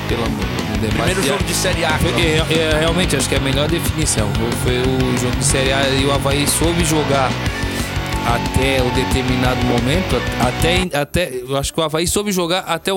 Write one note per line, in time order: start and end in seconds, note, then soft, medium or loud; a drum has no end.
0.08 0.25 F#1 medium
0.08 0.23 F#2 medium
0.08 0.24 C#3 medium
0.08 0.26 F#3 loud
0.08 kick loud
0.24 0.41 F#1 medium
0.24 0.38 F#2 medium
0.24 0.39 C#3 medium
0.24 kick loud
0.24 open hi-hat medium
0.39 0.57 B1 medium
0.39 0.56 B2 loud
0.39 0.57 F#3 medium
0.39 0.56 B3 loud
0.39 kick loud
0.57 0.73 E2 medium
0.57 0.74 E3 medium
0.57 0.74 B3 loud
0.57 0.74 E4 loud
0.57 snare loud
0.57 open hi-hat medium
0.74 0.90 F#1 medium
0.74 0.88 F#2 medium
0.74 0.88 C#3 medium
0.74 kick medium
0.89 1.07 F#1 medium
0.89 1.06 F#2 medium
0.89 1.05 C#3 loud
0.89 1.06 F#3 loud
0.89 kick medium
0.89 open hi-hat medium
1.06 1.23 B1 medium
1.06 1.22 B2 medium
1.06 1.23 F#3 loud
1.06 1.23 B3 loud
1.06 kick loud
1.23 snare loud
1.23 open hi-hat medium
1.40 1.71 G#1 loud
1.40 1.72 G#2 medium
1.40 1.72 D#3 loud
1.40 1.73 G#3 loud
1.40 kick loud
1.57 open hi-hat medium
1.73 1.88 A1 medium
1.73 1.89 A2 loud
1.73 1.89 E3 loud
1.73 1.89 A3 loud
1.73 kick medium
1.88 2.04 F#1 medium
1.88 2.05 F#2 medium
1.88 2.04 C#3 medium
1.88 2.04 F#3 loud
1.88 snare loud
1.88 open hi-hat medium
2.05 2.21 B1 medium
2.05 2.21 B2 medium
2.05 2.21 F#3 medium
2.05 2.22 B3 loud
2.05 snare medium
2.22 2.37 F#1 medium
2.22 2.35 F#2 medium
2.22 2.35 C#3 medium
2.22 kick medium
2.22 crash loud
2.22 crash medium
2.38 2.54 F#1 loud
2.38 2.53 F#2 medium
2.38 2.54 C#3 loud
2.38 2.54 F#3 loud
2.38 kick loud
2.38 crash medium
2.54 2.70 G#1 loud
2.54 2.70 G#2 loud
2.54 2.70 D#3 loud
2.54 2.70 G#3 loud
2.54 snare loud
2.54 crash medium
2.70 2.86 F#1 medium
2.70 2.83 F#2 medium
2.70 2.84 C#3 medium
2.70 kick loud
2.70 crash medium
2.86 3.03 F#1 medium
2.86 3.02 F#2 loud
2.86 3.02 C#3 loud
2.86 3.02 F#3 loud
2.86 kick loud
2.86 crash medium
3.02 3.19 A1 loud
3.02 3.18 A2 medium
3.02 3.19 E3 loud
3.02 3.19 A3 loud
3.02 kick loud
3.02 crash medium
3.18 3.35 F#1 loud
3.18 3.35 F#2 medium
3.18 3.34 C#3 loud
3.18 3.34 F#3 loud
3.18 snare loud
3.18 crash medium
3.35 3.52 B1 medium
3.35 3.51 B2 medium
3.35 3.51 F#3 medium
3.35 3.52 B3 loud
3.35 kick loud
3.35 crash medium
3.53 3.68 F#1 medium
3.53 3.66 F#2 medium
3.53 3.66 C#3 medium
3.53 kick medium
3.53 crash medium
3.69 3.84 F#1 medium
3.69 3.85 F#2 medium
3.69 3.84 C#3 medium
3.69 3.84 F#3 loud
3.69 kick loud
3.69 crash medium
3.84 4.00 B1 medium
3.84 4.00 B2 medium
3.84 4.01 F#3 loud
3.84 4.01 B3 loud
3.84 snare loud
3.84 crash medium
4.01 4.17 E1 loud
4.01 4.17 E2 loud
4.01 4.17 B2 loud
4.01 4.18 E3 loud
4.01 kick loud
4.01 crash medium
4.18 4.33 F#1 medium
4.18 4.31 F#2 medium
4.18 4.31 C#3 medium
4.18 kick loud
4.18 crash medium
4.35 4.50 A1 loud
4.35 4.50 A2 loud
4.35 4.50 E3 loud
4.35 4.51 A3 loud
4.35 kick loud
4.35 crash medium
4.50 4.66 F#1 medium
4.50 4.65 F#2 medium
4.50 4.65 C#3 medium
4.50 snare loud
4.50 crash loud
4.68 4.83 E2 loud
4.68 4.83 E3 medium
4.68 4.84 B3 medium
4.68 4.84 E4 loud
4.68 kick loud
4.68 crash medium
4.84 4.99 F#1 medium
4.84 4.97 F#2 medium
4.84 4.97 C#3 medium
4.84 kick medium
4.84 crash medium
5.00 5.15 F#1 loud
5.00 5.16 F#2 medium
5.00 5.16 C#3 loud
5.00 5.16 F#3 medium
5.00 kick loud
5.00 crash medium
5.17 5.32 G#1 medium
5.17 5.32 G#2 loud
5.17 5.33 D#3 loud
5.17 5.33 G#3 loud
5.17 snare loud
5.17 crash medium
5.33 5.48 F#1 medium
5.33 5.46 F#2 medium
5.33 5.46 C#3 medium
5.33 kick loud
5.33 crash medium
5.49 5.65 F#1 loud
5.49 5.65 F#2 medium
5.49 5.65 C#3 loud
5.49 5.65 F#3 loud
5.49 kick loud
5.49 crash medium
5.66 5.81 A1 loud
5.66 5.81 A2 loud
5.66 5.82 E3 loud
5.66 5.82 A3 loud
5.66 kick loud
5.66 crash medium
5.81 5.97 F#1 loud
5.81 5.97 F#2 loud
5.81 5.97 C#3 loud
5.81 5.96 F#3 loud
5.81 snare loud
5.81 crash medium
5.97 6.14 B1 loud
5.97 6.13 B2 medium
5.97 6.14 F#3 medium
5.97 6.14 B3 loud
5.97 kick loud
5.97 crash medium
6.13 6.30 F#1 medium
6.13 6.27 F#2 medium
6.13 6.27 C#3 medium
6.13 kick medium
6.13 crash medium
6.29 6.47 F#1 loud
6.29 6.46 F#2 medium
6.29 6.46 C#3 medium
6.29 6.47 F#3 loud
6.29 kick loud
6.29 crash medium
6.47 6.63 B1 loud
6.47 6.63 B2 loud
6.47 6.64 F#3 loud
6.47 6.64 B3 loud
6.47 snare loud
6.47 crash medium
6.64 6.79 E1 loud
6.64 6.80 E2 loud
6.64 6.79 B2 loud
6.64 6.79 E3 loud
6.64 kick loud
6.64 crash medium
6.79 7.26 A1 medium
6.79 7.29 A2 loud
6.79 7.29 E3 loud
6.79 7.30 A3 loud
6.79 kick loud
6.79 crash medium
6.96 crash medium
7.13 snare medium
7.28 7.44 B1 medium
7.28 7.45 B2 medium
7.28 7.46 F#3 medium
7.28 7.46 B3 loud
7.28 snare medium
7.45 7.76 F#1 loud
7.45 7.65 F#2 loud
7.45 7.63 C#3 loud
7.45 7.63 F#3 loud
7.45 7.54 C#5 medium
7.45 kick loud
7.45 crash loud
7.45 crash medium
7.54 7.80 D5 medium
7.62 7.80 F#2 medium
7.62 7.80 C#3 medium
7.62 7.81 F#3 medium
7.62 kick medium
7.62 crash medium
7.78 7.94 F#1 medium
7.78 7.97 F#2 loud
7.78 7.95 C#3 loud
7.78 7.96 F#3 loud
7.78 7.87 E5 medium
7.78 kick loud
7.78 snare loud
7.78 crash medium
7.87 8.13 F#5 medium
7.96 8.11 F#1 loud
7.96 8.11 F#2 medium
7.96 8.12 C#3 medium
7.96 8.13 F#3 loud
7.96 kick medium
7.96 crash medium
8.12 8.28 F#1 loud
8.12 8.30 F#2 medium
8.12 8.29 C#3 medium
8.12 8.29 F#3 medium
8.12 8.63 A5 loud
8.12 kick loud
8.12 crash medium
8.29 8.44 F#1 medium
8.29 8.44 F#2 medium
8.29 8.45 C#3 medium
8.29 8.46 F#3 loud
8.29 kick medium
8.29 crash medium
8.45 8.62 F#2 loud
8.45 8.61 F#2 medium
8.45 8.61 C#3 loud
8.45 8.62 F#3 loud
8.45 kick loud
8.45 snare loud
8.45 crash medium
8.62 8.77 F#1 medium
8.62 8.77 F#2 medium
8.62 8.78 C#3 medium
8.62 8.80 F#3 medium
8.62 8.87 G5 loud
8.62 kick medium
8.62 crash medium
8.78 8.94 F#1 loud
8.78 8.96 F#2 loud
8.78 8.95 C#3 loud
8.78 8.96 F#3 loud
8.78 kick loud
8.78 crash medium
8.87 9.10 A5 loud
8.95 9.10 F#2 loud
8.95 9.10 F#2 medium
8.95 9.11 C#3 medium
8.95 9.12 F#3 loud
8.95 kick medium
8.95 crash medium
9.11 9.27 F#1 medium
9.11 9.28 F#2 loud
9.11 9.27 C#3 loud
9.11 9.27 F#3 loud
9.11 9.21 F#5 medium
9.11 kick loud
9.11 snare loud
9.11 crash medium
9.21 9.43 G5 loud
9.28 9.43 F#2 loud
9.28 9.43 F#2 medium
9.28 9.43 C#3 medium
9.28 9.44 F#3 loud
9.28 kick loud
9.28 crash medium
9.43 9.60 F#1 loud
9.43 9.60 F#2 medium
9.43 9.59 C#3 medium
9.43 9.58 F#3 loud
9.43 9.51 F#5 loud
9.43 kick loud
9.43 crash medium
9.53 9.78 F#5 medium
9.59 9.76 B1 medium
9.59 9.75 F#2 medium
9.59 9.76 C#3 medium
9.59 9.77 F#3 loud
9.59 kick medium
9.59 crash medium
9.76 10.08 F#1 medium
9.76 9.92 F#2 loud
9.76 9.92 C#3 loud
9.76 9.92 F#3 loud
9.76 10.00 C#5 medium
9.76 kick loud
9.76 snare loud
9.76 crash loud
9.93 10.09 F#2 medium
9.93 10.09 C#3 medium
9.93 10.08 F#3 loud
9.93 kick medium
9.93 crash medium
10.09 10.41 B1 medium
10.09 10.25 B2 loud
10.09 10.25 F#3 loud
10.09 10.25 B3 loud
10.09 10.19 C#5 medium
10.09 kick loud
10.09 crash medium
10.20 10.42 D5 medium
10.25 10.42 B2 medium
10.25 10.42 F#3 medium
10.25 10.43 B3 medium
10.25 kick medium
10.25 crash medium
10.43 10.59 B1 medium
10.43 10.58 B2 loud
10.43 10.58 F#3 loud
10.43 10.58 B3 loud
10.43 10.51 E5 loud
10.43 kick loud
10.43 snare loud
10.43 crash loud
10.51 10.77 F#5 loud
10.59 10.75 B1 loud
10.59 10.74 B2 medium
10.59 10.75 F#3 medium
10.59 10.76 B3 loud
10.59 kick medium
10.59 crash medium
10.75 10.85 B1 loud
10.75 10.85 B2 medium
10.75 10.85 F#3 loud
10.75 10.85 B3 loud
10.75 10.85 A5 loud
10.75 kick loud
10.75 crash medium